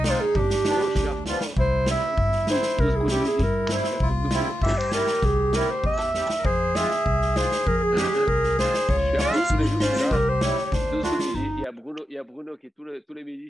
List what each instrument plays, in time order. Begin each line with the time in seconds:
Already playing: upright bass C2, melodica D#4
0.04 accordion G#3 C4 F4, clarinet C5, snare
0.21 clarinet G#4
0.35 upright bass G1, melodica D4, clarinet G4, kick
0.50 snare
0.65 accordion G3 B3 D4, snare
0.80 snare
0.95 upright bass D2, kick, snare
1.26 accordion G3 B3 F4, snare
1.41 snare
1.57 upright bass C2, melodica E4, clarinet C5, kick
1.86 accordion G3 C4 E4, snare
1.91 clarinet E5
2.18 upright bass G2, kick
2.32 snare
2.47 accordion G3 C4 E4, clarinet C5, snare
2.62 snare
2.79 upright bass C2, clarinet A#4, kick
2.92 clarinet A#4
2.96 clarinet G#4
3.08 accordion G3 C4 G4, clarinet G4, snare
3.24 clarinet G#4, snare
3.39 upright bass G2, kick, snare
3.43 clarinet A#4
3.69 accordion G3 C4 E4, clarinet C5, snare
3.84 snare
4.00 upright bass C2, melodica F4, kick
4.31 accordion G3 C4 E4, snare
4.62 upright bass G2, melodica G4, clarinet E5, kick
4.78 clarinet C5
4.92 accordion G3 C4 E4, clarinet A#4, snare
5.07 snare
5.22 upright bass C2, clarinet G#4, kick, snare
5.53 accordion G3 C4 E4, clarinet A#4, snare
5.71 clarinet C5
5.84 upright bass E2, clarinet E5, kick
5.99 snare
6.14 accordion G3 C4 G4, snare
6.30 snare
6.38 melodica A#4
6.45 upright bass F2, melodica G#4, clarinet C5, kick
6.75 accordion G#3 C4 F4, clarinet E5, snare
6.91 snare
7.06 upright bass C2, kick
7.22 snare
7.36 accordion G#3 C4 F4, clarinet C5, snare
7.51 snare
7.66 upright bass F2, clarinet A#4, kick
7.78 clarinet A#4
7.83 clarinet G#4
7.97 accordion G#3 C4 G4, clarinet G4, snare
8.13 clarinet G#4, snare
8.28 upright bass C2, clarinet A#4, kick
8.43 snare
8.59 accordion G#3 C4 F4, clarinet C5, snare
8.74 snare
8.89 upright bass C#2, melodica F4, clarinet C#5, kick, snare
9.19 accordion G#3 C#4 F4, clarinet F5, snare
9.35 snare
9.50 upright bass G#1, kick
9.65 snare
9.80 accordion G#3 C#4 F4, clarinet C5, snare
9.96 snare
10.11 upright bass C2, melodica G4, clarinet A#4, kick, snare
10.29 clarinet C5
10.41 accordion G3 C4 E4, clarinet C#5, snare
10.57 snare
10.66 clarinet C#5
10.72 upright bass D2, melodica D4, clarinet C5, kick, snare
11.02 accordion A3 D4 F#4, clarinet F4, snare
11.19 snare
11.34 upright bass G1, clarinet D#4